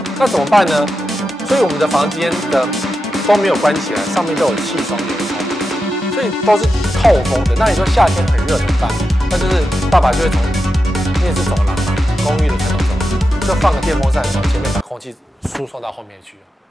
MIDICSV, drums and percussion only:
0, 0, Header, 1, 2, 480
1, 0, Start_track
1, 0, Tempo, 410959
1, 70, Time_signature, 4, 2, 24, 8
1, 17293, End_track
2, 0, Start_track
2, 0, Title_t, "Drums"
2, 70, Note_on_c, 9, 36, 115
2, 70, Note_on_c, 9, 38, 50
2, 70, Note_on_c, 9, 42, 63
2, 186, Note_off_c, 9, 36, 0
2, 187, Note_off_c, 9, 38, 0
2, 187, Note_off_c, 9, 42, 0
2, 190, Note_on_c, 9, 42, 36
2, 306, Note_off_c, 9, 42, 0
2, 310, Note_on_c, 9, 46, 110
2, 426, Note_off_c, 9, 46, 0
2, 430, Note_on_c, 9, 38, 44
2, 430, Note_on_c, 9, 42, 38
2, 546, Note_off_c, 9, 38, 0
2, 546, Note_off_c, 9, 42, 0
2, 550, Note_on_c, 9, 36, 123
2, 550, Note_on_c, 9, 42, 64
2, 667, Note_off_c, 9, 36, 0
2, 667, Note_off_c, 9, 42, 0
2, 670, Note_on_c, 9, 42, 38
2, 787, Note_off_c, 9, 42, 0
2, 790, Note_on_c, 9, 38, 50
2, 790, Note_on_c, 9, 46, 101
2, 906, Note_off_c, 9, 38, 0
2, 906, Note_off_c, 9, 46, 0
2, 910, Note_on_c, 9, 42, 39
2, 1026, Note_off_c, 9, 42, 0
2, 1029, Note_on_c, 9, 38, 52
2, 1029, Note_on_c, 9, 42, 61
2, 1030, Note_on_c, 9, 36, 121
2, 1146, Note_off_c, 9, 38, 0
2, 1146, Note_off_c, 9, 42, 0
2, 1147, Note_off_c, 9, 36, 0
2, 1150, Note_on_c, 9, 42, 38
2, 1266, Note_off_c, 9, 42, 0
2, 1270, Note_on_c, 9, 46, 105
2, 1387, Note_off_c, 9, 46, 0
2, 1390, Note_on_c, 9, 42, 37
2, 1506, Note_off_c, 9, 42, 0
2, 1510, Note_on_c, 9, 36, 120
2, 1510, Note_on_c, 9, 42, 64
2, 1626, Note_off_c, 9, 42, 0
2, 1627, Note_off_c, 9, 36, 0
2, 1629, Note_on_c, 9, 42, 38
2, 1746, Note_off_c, 9, 42, 0
2, 1749, Note_on_c, 9, 38, 59
2, 1749, Note_on_c, 9, 46, 107
2, 1866, Note_off_c, 9, 38, 0
2, 1866, Note_off_c, 9, 46, 0
2, 1870, Note_on_c, 9, 42, 39
2, 1986, Note_off_c, 9, 42, 0
2, 1989, Note_on_c, 9, 38, 59
2, 1989, Note_on_c, 9, 42, 65
2, 1990, Note_on_c, 9, 36, 115
2, 2106, Note_off_c, 9, 38, 0
2, 2106, Note_off_c, 9, 42, 0
2, 2107, Note_off_c, 9, 36, 0
2, 2110, Note_on_c, 9, 42, 37
2, 2226, Note_off_c, 9, 42, 0
2, 2230, Note_on_c, 9, 46, 105
2, 2346, Note_off_c, 9, 46, 0
2, 2350, Note_on_c, 9, 42, 40
2, 2466, Note_off_c, 9, 42, 0
2, 2470, Note_on_c, 9, 36, 114
2, 2470, Note_on_c, 9, 42, 66
2, 2587, Note_off_c, 9, 36, 0
2, 2587, Note_off_c, 9, 42, 0
2, 2590, Note_on_c, 9, 42, 39
2, 2707, Note_off_c, 9, 42, 0
2, 2710, Note_on_c, 9, 38, 65
2, 2710, Note_on_c, 9, 46, 101
2, 2827, Note_off_c, 9, 38, 0
2, 2827, Note_off_c, 9, 46, 0
2, 2830, Note_on_c, 9, 42, 38
2, 2947, Note_off_c, 9, 42, 0
2, 2950, Note_on_c, 9, 36, 116
2, 2950, Note_on_c, 9, 38, 66
2, 2950, Note_on_c, 9, 42, 66
2, 3066, Note_off_c, 9, 38, 0
2, 3066, Note_off_c, 9, 42, 0
2, 3067, Note_off_c, 9, 36, 0
2, 3070, Note_on_c, 9, 42, 41
2, 3186, Note_off_c, 9, 42, 0
2, 3190, Note_on_c, 9, 46, 105
2, 3306, Note_off_c, 9, 46, 0
2, 3310, Note_on_c, 9, 38, 61
2, 3310, Note_on_c, 9, 42, 39
2, 3427, Note_off_c, 9, 38, 0
2, 3427, Note_off_c, 9, 42, 0
2, 3430, Note_on_c, 9, 36, 114
2, 3430, Note_on_c, 9, 42, 65
2, 3547, Note_off_c, 9, 36, 0
2, 3547, Note_off_c, 9, 42, 0
2, 3550, Note_on_c, 9, 42, 41
2, 3667, Note_off_c, 9, 42, 0
2, 3670, Note_on_c, 9, 38, 72
2, 3670, Note_on_c, 9, 46, 104
2, 3787, Note_off_c, 9, 38, 0
2, 3787, Note_off_c, 9, 46, 0
2, 3790, Note_on_c, 9, 42, 38
2, 3907, Note_off_c, 9, 42, 0
2, 3910, Note_on_c, 9, 36, 115
2, 3910, Note_on_c, 9, 38, 74
2, 3910, Note_on_c, 9, 42, 68
2, 4027, Note_off_c, 9, 36, 0
2, 4027, Note_off_c, 9, 38, 0
2, 4027, Note_off_c, 9, 42, 0
2, 4030, Note_on_c, 9, 42, 40
2, 4146, Note_off_c, 9, 42, 0
2, 4149, Note_on_c, 9, 38, 78
2, 4149, Note_on_c, 9, 46, 103
2, 4266, Note_off_c, 9, 38, 0
2, 4266, Note_off_c, 9, 46, 0
2, 4270, Note_on_c, 9, 42, 42
2, 4386, Note_off_c, 9, 42, 0
2, 4390, Note_on_c, 9, 36, 115
2, 4390, Note_on_c, 9, 38, 79
2, 4390, Note_on_c, 9, 42, 70
2, 4506, Note_off_c, 9, 38, 0
2, 4506, Note_off_c, 9, 42, 0
2, 4507, Note_off_c, 9, 36, 0
2, 4510, Note_on_c, 9, 42, 42
2, 4626, Note_off_c, 9, 42, 0
2, 4629, Note_on_c, 9, 38, 83
2, 4629, Note_on_c, 9, 46, 102
2, 4746, Note_off_c, 9, 38, 0
2, 4746, Note_off_c, 9, 46, 0
2, 4749, Note_on_c, 9, 42, 41
2, 4866, Note_off_c, 9, 42, 0
2, 4869, Note_on_c, 9, 38, 85
2, 4869, Note_on_c, 9, 42, 69
2, 4870, Note_on_c, 9, 36, 114
2, 4986, Note_off_c, 9, 38, 0
2, 4986, Note_off_c, 9, 42, 0
2, 4987, Note_off_c, 9, 36, 0
2, 4989, Note_on_c, 9, 42, 41
2, 5106, Note_off_c, 9, 42, 0
2, 5109, Note_on_c, 9, 38, 87
2, 5109, Note_on_c, 9, 46, 104
2, 5226, Note_off_c, 9, 38, 0
2, 5226, Note_off_c, 9, 46, 0
2, 5229, Note_on_c, 9, 42, 40
2, 5346, Note_off_c, 9, 42, 0
2, 5349, Note_on_c, 9, 38, 90
2, 5349, Note_on_c, 9, 42, 71
2, 5350, Note_on_c, 9, 36, 112
2, 5466, Note_off_c, 9, 38, 0
2, 5466, Note_off_c, 9, 42, 0
2, 5467, Note_off_c, 9, 36, 0
2, 5469, Note_on_c, 9, 42, 41
2, 5586, Note_off_c, 9, 42, 0
2, 5589, Note_on_c, 9, 38, 92
2, 5589, Note_on_c, 9, 46, 104
2, 5706, Note_off_c, 9, 38, 0
2, 5706, Note_off_c, 9, 46, 0
2, 5709, Note_on_c, 9, 42, 40
2, 5826, Note_off_c, 9, 42, 0
2, 5830, Note_on_c, 9, 36, 117
2, 5830, Note_on_c, 9, 38, 95
2, 5830, Note_on_c, 9, 42, 69
2, 5946, Note_off_c, 9, 38, 0
2, 5946, Note_off_c, 9, 42, 0
2, 5947, Note_off_c, 9, 36, 0
2, 5949, Note_on_c, 9, 38, 78
2, 5949, Note_on_c, 9, 42, 42
2, 6066, Note_off_c, 9, 38, 0
2, 6066, Note_off_c, 9, 42, 0
2, 6069, Note_on_c, 9, 38, 99
2, 6069, Note_on_c, 9, 46, 104
2, 6186, Note_off_c, 9, 38, 0
2, 6186, Note_off_c, 9, 46, 0
2, 6189, Note_on_c, 9, 38, 86
2, 6189, Note_on_c, 9, 42, 42
2, 6306, Note_off_c, 9, 38, 0
2, 6306, Note_off_c, 9, 42, 0
2, 6310, Note_on_c, 9, 36, 120
2, 6310, Note_on_c, 9, 38, 97
2, 6310, Note_on_c, 9, 42, 71
2, 6426, Note_off_c, 9, 36, 0
2, 6426, Note_off_c, 9, 38, 0
2, 6426, Note_off_c, 9, 42, 0
2, 6429, Note_on_c, 9, 38, 87
2, 6429, Note_on_c, 9, 42, 44
2, 6546, Note_off_c, 9, 38, 0
2, 6546, Note_off_c, 9, 42, 0
2, 6549, Note_on_c, 9, 38, 100
2, 6549, Note_on_c, 9, 46, 102
2, 6666, Note_off_c, 9, 38, 0
2, 6666, Note_off_c, 9, 46, 0
2, 6670, Note_on_c, 9, 38, 90
2, 6670, Note_on_c, 9, 42, 42
2, 6786, Note_off_c, 9, 38, 0
2, 6786, Note_off_c, 9, 42, 0
2, 7750, Note_on_c, 9, 36, 118
2, 7750, Note_on_c, 9, 37, 38
2, 7750, Note_on_c, 9, 42, 70
2, 7750, Note_on_c, 9, 49, 103
2, 7867, Note_off_c, 9, 36, 0
2, 7867, Note_off_c, 9, 37, 0
2, 7867, Note_off_c, 9, 42, 0
2, 7867, Note_off_c, 9, 49, 0
2, 7870, Note_on_c, 9, 42, 39
2, 7987, Note_off_c, 9, 42, 0
2, 7990, Note_on_c, 9, 37, 78
2, 7990, Note_on_c, 9, 46, 110
2, 8107, Note_off_c, 9, 37, 0
2, 8107, Note_off_c, 9, 46, 0
2, 8110, Note_on_c, 9, 42, 42
2, 8227, Note_off_c, 9, 42, 0
2, 8230, Note_on_c, 9, 36, 123
2, 8230, Note_on_c, 9, 38, 124
2, 8230, Note_on_c, 9, 42, 71
2, 8347, Note_off_c, 9, 36, 0
2, 8347, Note_off_c, 9, 38, 0
2, 8347, Note_off_c, 9, 42, 0
2, 8350, Note_on_c, 9, 37, 39
2, 8350, Note_on_c, 9, 42, 42
2, 8467, Note_off_c, 9, 37, 0
2, 8467, Note_off_c, 9, 42, 0
2, 8470, Note_on_c, 9, 46, 107
2, 8587, Note_off_c, 9, 46, 0
2, 8590, Note_on_c, 9, 37, 76
2, 8590, Note_on_c, 9, 42, 43
2, 8707, Note_off_c, 9, 37, 0
2, 8707, Note_off_c, 9, 42, 0
2, 8710, Note_on_c, 9, 36, 120
2, 8710, Note_on_c, 9, 42, 70
2, 8827, Note_off_c, 9, 36, 0
2, 8827, Note_off_c, 9, 42, 0
2, 8830, Note_on_c, 9, 42, 44
2, 8947, Note_off_c, 9, 42, 0
2, 8950, Note_on_c, 9, 37, 39
2, 8950, Note_on_c, 9, 46, 108
2, 9067, Note_off_c, 9, 37, 0
2, 9067, Note_off_c, 9, 46, 0
2, 9071, Note_on_c, 9, 42, 42
2, 9187, Note_off_c, 9, 42, 0
2, 9190, Note_on_c, 9, 36, 121
2, 9191, Note_on_c, 9, 37, 76
2, 9191, Note_on_c, 9, 38, 126
2, 9191, Note_on_c, 9, 42, 70
2, 9307, Note_off_c, 9, 36, 0
2, 9307, Note_off_c, 9, 37, 0
2, 9307, Note_off_c, 9, 38, 0
2, 9307, Note_off_c, 9, 42, 0
2, 9310, Note_on_c, 9, 42, 42
2, 9427, Note_off_c, 9, 42, 0
2, 9430, Note_on_c, 9, 46, 109
2, 9547, Note_off_c, 9, 46, 0
2, 9550, Note_on_c, 9, 37, 39
2, 9550, Note_on_c, 9, 42, 43
2, 9667, Note_off_c, 9, 37, 0
2, 9667, Note_off_c, 9, 42, 0
2, 9670, Note_on_c, 9, 36, 125
2, 9670, Note_on_c, 9, 42, 67
2, 9787, Note_off_c, 9, 36, 0
2, 9787, Note_off_c, 9, 42, 0
2, 9790, Note_on_c, 9, 37, 74
2, 9790, Note_on_c, 9, 42, 40
2, 9907, Note_off_c, 9, 37, 0
2, 9907, Note_off_c, 9, 42, 0
2, 9910, Note_on_c, 9, 46, 114
2, 10027, Note_off_c, 9, 46, 0
2, 10030, Note_on_c, 9, 42, 41
2, 10147, Note_off_c, 9, 42, 0
2, 10150, Note_on_c, 9, 36, 127
2, 10150, Note_on_c, 9, 37, 40
2, 10150, Note_on_c, 9, 38, 127
2, 10150, Note_on_c, 9, 42, 68
2, 10267, Note_off_c, 9, 36, 0
2, 10267, Note_off_c, 9, 37, 0
2, 10267, Note_off_c, 9, 38, 0
2, 10267, Note_off_c, 9, 42, 0
2, 10270, Note_on_c, 9, 42, 40
2, 10387, Note_off_c, 9, 42, 0
2, 10390, Note_on_c, 9, 37, 76
2, 10390, Note_on_c, 9, 46, 107
2, 10507, Note_off_c, 9, 37, 0
2, 10507, Note_off_c, 9, 46, 0
2, 10510, Note_on_c, 9, 42, 40
2, 10627, Note_off_c, 9, 42, 0
2, 10630, Note_on_c, 9, 36, 125
2, 10630, Note_on_c, 9, 42, 68
2, 10747, Note_off_c, 9, 36, 0
2, 10747, Note_off_c, 9, 42, 0
2, 10750, Note_on_c, 9, 37, 41
2, 10750, Note_on_c, 9, 42, 42
2, 10867, Note_off_c, 9, 37, 0
2, 10867, Note_off_c, 9, 42, 0
2, 10870, Note_on_c, 9, 46, 111
2, 10987, Note_off_c, 9, 46, 0
2, 10990, Note_on_c, 9, 37, 79
2, 10990, Note_on_c, 9, 42, 41
2, 11107, Note_off_c, 9, 37, 0
2, 11107, Note_off_c, 9, 42, 0
2, 11110, Note_on_c, 9, 36, 121
2, 11110, Note_on_c, 9, 38, 126
2, 11110, Note_on_c, 9, 42, 65
2, 11226, Note_off_c, 9, 38, 0
2, 11226, Note_off_c, 9, 42, 0
2, 11227, Note_off_c, 9, 36, 0
2, 11230, Note_on_c, 9, 42, 42
2, 11346, Note_off_c, 9, 42, 0
2, 11350, Note_on_c, 9, 37, 39
2, 11350, Note_on_c, 9, 46, 112
2, 11467, Note_off_c, 9, 37, 0
2, 11467, Note_off_c, 9, 46, 0
2, 11470, Note_on_c, 9, 42, 41
2, 11587, Note_off_c, 9, 42, 0
2, 11590, Note_on_c, 9, 36, 123
2, 11590, Note_on_c, 9, 37, 77
2, 11590, Note_on_c, 9, 42, 63
2, 11707, Note_off_c, 9, 36, 0
2, 11707, Note_off_c, 9, 37, 0
2, 11707, Note_off_c, 9, 42, 0
2, 11710, Note_on_c, 9, 42, 38
2, 11827, Note_off_c, 9, 42, 0
2, 11830, Note_on_c, 9, 46, 112
2, 11947, Note_off_c, 9, 46, 0
2, 11950, Note_on_c, 9, 37, 40
2, 11950, Note_on_c, 9, 42, 39
2, 12067, Note_off_c, 9, 37, 0
2, 12067, Note_off_c, 9, 42, 0
2, 12070, Note_on_c, 9, 36, 127
2, 12070, Note_on_c, 9, 38, 124
2, 12070, Note_on_c, 9, 42, 67
2, 12187, Note_off_c, 9, 36, 0
2, 12187, Note_off_c, 9, 38, 0
2, 12187, Note_off_c, 9, 42, 0
2, 12190, Note_on_c, 9, 37, 79
2, 12190, Note_on_c, 9, 42, 39
2, 12307, Note_off_c, 9, 37, 0
2, 12307, Note_off_c, 9, 42, 0
2, 12310, Note_on_c, 9, 46, 108
2, 12427, Note_off_c, 9, 46, 0
2, 12430, Note_on_c, 9, 42, 40
2, 12547, Note_off_c, 9, 42, 0
2, 12550, Note_on_c, 9, 36, 125
2, 12550, Note_on_c, 9, 37, 39
2, 12550, Note_on_c, 9, 42, 66
2, 12667, Note_off_c, 9, 36, 0
2, 12667, Note_off_c, 9, 37, 0
2, 12667, Note_off_c, 9, 42, 0
2, 12670, Note_on_c, 9, 42, 41
2, 12787, Note_off_c, 9, 42, 0
2, 12790, Note_on_c, 9, 37, 80
2, 12790, Note_on_c, 9, 46, 114
2, 12907, Note_off_c, 9, 37, 0
2, 12907, Note_off_c, 9, 46, 0
2, 12910, Note_on_c, 9, 42, 39
2, 13027, Note_off_c, 9, 42, 0
2, 13030, Note_on_c, 9, 36, 124
2, 13030, Note_on_c, 9, 38, 123
2, 13030, Note_on_c, 9, 42, 64
2, 13146, Note_off_c, 9, 38, 0
2, 13146, Note_off_c, 9, 42, 0
2, 13147, Note_off_c, 9, 36, 0
2, 13150, Note_on_c, 9, 37, 40
2, 13150, Note_on_c, 9, 42, 39
2, 13266, Note_off_c, 9, 37, 0
2, 13266, Note_off_c, 9, 42, 0
2, 13270, Note_on_c, 9, 46, 117
2, 13386, Note_off_c, 9, 46, 0
2, 13390, Note_on_c, 9, 37, 78
2, 13390, Note_on_c, 9, 42, 38
2, 13507, Note_off_c, 9, 37, 0
2, 13507, Note_off_c, 9, 42, 0
2, 13510, Note_on_c, 9, 36, 125
2, 13510, Note_on_c, 9, 42, 64
2, 13627, Note_off_c, 9, 36, 0
2, 13627, Note_off_c, 9, 42, 0
2, 13630, Note_on_c, 9, 42, 36
2, 13747, Note_off_c, 9, 42, 0
2, 13750, Note_on_c, 9, 37, 40
2, 13750, Note_on_c, 9, 46, 109
2, 13866, Note_off_c, 9, 37, 0
2, 13866, Note_off_c, 9, 46, 0
2, 13870, Note_on_c, 9, 42, 38
2, 13987, Note_off_c, 9, 42, 0
2, 13990, Note_on_c, 9, 36, 126
2, 13990, Note_on_c, 9, 37, 83
2, 13990, Note_on_c, 9, 38, 116
2, 13990, Note_on_c, 9, 42, 64
2, 14107, Note_off_c, 9, 36, 0
2, 14107, Note_off_c, 9, 37, 0
2, 14107, Note_off_c, 9, 38, 0
2, 14107, Note_off_c, 9, 42, 0
2, 14110, Note_on_c, 9, 42, 39
2, 14227, Note_off_c, 9, 42, 0
2, 14230, Note_on_c, 9, 46, 109
2, 14346, Note_off_c, 9, 46, 0
2, 14350, Note_on_c, 9, 37, 41
2, 14350, Note_on_c, 9, 42, 38
2, 14466, Note_off_c, 9, 37, 0
2, 14466, Note_off_c, 9, 42, 0
2, 14469, Note_on_c, 9, 42, 65
2, 14470, Note_on_c, 9, 36, 123
2, 14586, Note_off_c, 9, 42, 0
2, 14587, Note_off_c, 9, 36, 0
2, 14590, Note_on_c, 9, 37, 86
2, 14590, Note_on_c, 9, 42, 39
2, 14707, Note_off_c, 9, 37, 0
2, 14707, Note_off_c, 9, 42, 0
2, 14710, Note_on_c, 9, 46, 115
2, 14827, Note_off_c, 9, 46, 0
2, 14830, Note_on_c, 9, 42, 38
2, 14947, Note_off_c, 9, 42, 0
2, 14950, Note_on_c, 9, 36, 125
2, 14950, Note_on_c, 9, 37, 41
2, 14950, Note_on_c, 9, 38, 121
2, 14950, Note_on_c, 9, 42, 65
2, 15067, Note_off_c, 9, 36, 0
2, 15067, Note_off_c, 9, 37, 0
2, 15067, Note_off_c, 9, 38, 0
2, 15067, Note_off_c, 9, 42, 0
2, 15070, Note_on_c, 9, 42, 40
2, 15187, Note_off_c, 9, 42, 0
2, 15190, Note_on_c, 9, 37, 82
2, 15190, Note_on_c, 9, 46, 111
2, 15307, Note_off_c, 9, 37, 0
2, 15307, Note_off_c, 9, 46, 0
2, 15310, Note_on_c, 9, 42, 37
2, 15427, Note_off_c, 9, 42, 0
2, 15430, Note_on_c, 9, 36, 124
2, 15430, Note_on_c, 9, 37, 41
2, 15430, Note_on_c, 9, 42, 63
2, 15547, Note_off_c, 9, 36, 0
2, 15547, Note_off_c, 9, 37, 0
2, 15547, Note_off_c, 9, 42, 0
2, 15550, Note_on_c, 9, 42, 37
2, 15667, Note_off_c, 9, 42, 0
2, 15670, Note_on_c, 9, 37, 84
2, 15670, Note_on_c, 9, 46, 109
2, 15787, Note_off_c, 9, 37, 0
2, 15787, Note_off_c, 9, 46, 0
2, 15790, Note_on_c, 9, 42, 39
2, 15907, Note_off_c, 9, 42, 0
2, 15910, Note_on_c, 9, 36, 123
2, 15910, Note_on_c, 9, 38, 120
2, 15910, Note_on_c, 9, 42, 64
2, 16026, Note_off_c, 9, 36, 0
2, 16027, Note_off_c, 9, 38, 0
2, 16027, Note_off_c, 9, 42, 0
2, 16030, Note_on_c, 9, 37, 43
2, 16030, Note_on_c, 9, 42, 38
2, 16147, Note_off_c, 9, 37, 0
2, 16147, Note_off_c, 9, 42, 0
2, 16150, Note_on_c, 9, 46, 102
2, 16267, Note_off_c, 9, 46, 0
2, 16270, Note_on_c, 9, 37, 82
2, 16270, Note_on_c, 9, 42, 38
2, 16387, Note_off_c, 9, 37, 0
2, 16387, Note_off_c, 9, 42, 0
2, 16390, Note_on_c, 9, 36, 123
2, 16390, Note_on_c, 9, 42, 64
2, 16506, Note_off_c, 9, 36, 0
2, 16507, Note_off_c, 9, 42, 0
2, 16510, Note_on_c, 9, 42, 39
2, 16627, Note_off_c, 9, 42, 0
2, 16630, Note_on_c, 9, 37, 43
2, 16630, Note_on_c, 9, 46, 108
2, 16747, Note_off_c, 9, 37, 0
2, 16747, Note_off_c, 9, 46, 0
2, 16750, Note_on_c, 9, 42, 39
2, 16867, Note_off_c, 9, 42, 0
2, 16870, Note_on_c, 9, 36, 122
2, 16870, Note_on_c, 9, 37, 85
2, 16870, Note_on_c, 9, 38, 115
2, 16870, Note_on_c, 9, 42, 64
2, 16986, Note_off_c, 9, 36, 0
2, 16987, Note_off_c, 9, 37, 0
2, 16987, Note_off_c, 9, 38, 0
2, 16987, Note_off_c, 9, 42, 0
2, 16990, Note_on_c, 9, 42, 39
2, 17107, Note_off_c, 9, 42, 0
2, 17110, Note_on_c, 9, 46, 109
2, 17227, Note_off_c, 9, 46, 0
2, 17230, Note_on_c, 9, 37, 42
2, 17230, Note_on_c, 9, 42, 38
2, 17293, Note_off_c, 9, 37, 0
2, 17293, Note_off_c, 9, 42, 0
2, 17293, End_track
0, 0, End_of_file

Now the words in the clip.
那怎么办呢？所以我们的房间的都没有关起来，上面都有气窗流通，所以都是透风的。那你说夏天很热怎么办？那就是爸爸就会从，因为是走廊嘛，公寓的传统走廊嘛。就放个电风扇，从前面把空气输送到后面去，